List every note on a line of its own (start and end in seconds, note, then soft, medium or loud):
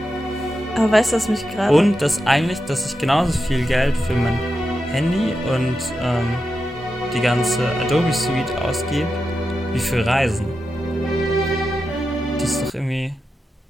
0.00 1.38 D2 medium
0.00 1.39 C4 soft
0.00 2.77 F#4 medium
0.00 0.48 B4 soft
0.00 1.38 D5 soft
0.00 2.77 F#5 medium
0.51 1.42 A4 soft
1.42 3.21 G2 medium
1.42 6.74 B3 soft
1.42 6.75 B4 soft
1.42 3.18 D5 soft
3.20 6.78 E2 medium
3.20 6.78 E5 medium
4.09 4.52 G4 medium
4.09 4.52 G5 medium
4.55 4.78 F#4 medium
4.55 4.79 F#5 medium
4.78 5.01 E4 medium
4.78 5.01 E5 medium
5.00 5.87 D4 medium
5.00 5.88 D5 medium
5.88 6.10 E4 medium
5.88 6.11 E5 medium
6.10 6.33 G4 medium
6.10 6.32 G5 medium
6.33 9.77 F#4 medium
6.33 9.78 F#5 medium
6.78 8.48 B1 medium
6.78 8.51 A3 medium
6.78 10.17 B4 medium
6.78 8.48 D#5 medium
8.50 10.20 E2 medium
8.50 10.17 G3 medium
8.50 10.17 D5 medium
10.19 11.87 E2 medium
10.19 11.87 G3 medium
10.19 11.87 G4 medium
10.19 11.87 C5 medium
11.05 11.87 G4 loud
11.05 11.88 G5 medium
11.91 12.70 D2 medium
11.91 12.70 B3 medium
11.91 12.70 D4 medium
11.91 12.70 F#4 medium
11.91 12.70 D5 medium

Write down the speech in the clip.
Aber weißt du, was mich gerade. Und dass eigentlich, dass ich genauso viel Geld für mein Handy und ähm, die ganze Adobe Suite ausgebe, wie für Reisen. Das ist doch irgendwie.